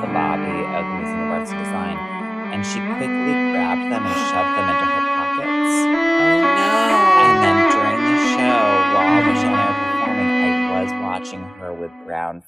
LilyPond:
\new Staff \with { instrumentName = "Cello" } { \time 4/4 \key b \minor \tempo 4 = 60 <d g>8 fis8 a8 g8 fis16 a16 g8 b4 | cis'4. d'8 e'8 cis'8 fis'8 e'16 cis'16 | d'16 b16 cis'8 d'16 b16 cis'8 b4 r4 | }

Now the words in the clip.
the lobby of the Museum of Arts and Design. And she quickly grabbed them and shoved them into her pockets. Oh no! And then during the show, while Michelle and I were performing, I was watching her with brown